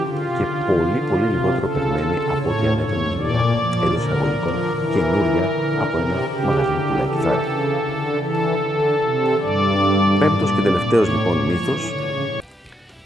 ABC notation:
X:1
M:4/4
L:1/16
Q:1/4=78
K:Dm
V:1 name="Pipe organ"
F8 A4 ^c2 c2 | d4 B4 B8 | G4 A6 A6 | d8 ^c8 |]
V:2 name="Pipe organ" clef=bass
D, C, D, E, D,2 C,2 ^C,2 D, C, A,,2 G,, F,, | B,,2 F,2 D,2 F,2 E,4 D,2 C,2 | ^C,2 D,2 E,2 C,2 D,2 E,2 D,2 =C,2 | G,,4 A,, B,, C, B,, A,,2 ^C, F, E, D, C, A,, |]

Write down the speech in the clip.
και πολύ πολύ λιγότερο παιγμένη από ό,τι αν έπαιρνες μια εντός εισαγωγικών καινούρια από ένα μαγαζί που πουλάει κιθάρες. Πέμπτος και τελευταίος λοιπόν μύθος